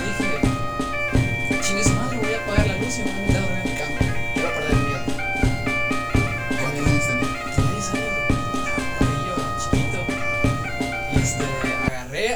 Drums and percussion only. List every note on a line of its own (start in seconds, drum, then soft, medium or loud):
0.20 snare medium
0.43 concert bass drum medium
0.43 snare loud
0.79 snare medium
1.15 concert bass drum medium
1.15 snare loud
1.39 snare soft
1.51 snare medium
1.75 snare soft
1.86 concert bass drum medium
1.86 snare loud
2.22 snare medium
2.46 snare soft
2.58 concert bass drum medium
2.58 snare loud
2.81 snare medium
3.05 snare medium
3.29 concert bass drum medium
3.29 snare medium
3.65 snare medium
3.89 snare soft
4.01 concert bass drum medium
4.01 snare medium
4.36 snare medium
4.60 snare soft
4.72 concert bass drum medium
4.72 snare loud
5.08 snare medium
5.43 concert bass drum medium
5.43 snare medium
5.67 snare medium
5.91 snare medium
6.15 concert bass drum medium
6.15 snare medium
6.51 snare medium
6.86 concert bass drum medium
6.86 snare loud
7.22 snare medium
7.46 snare soft
7.58 concert bass drum medium
7.58 snare medium
7.94 snare medium
8.30 concert bass drum medium
8.30 snare medium
8.54 snare medium
8.78 snare medium
9.01 concert bass drum medium
9.01 snare medium
9.37 snare medium
9.73 concert bass drum medium
9.73 snare medium
10.09 snare medium
10.33 snare soft
10.44 concert bass drum medium
10.44 snare medium
10.80 snare medium
11.16 concert bass drum medium
11.16 snare loud
11.40 snare medium
11.64 snare medium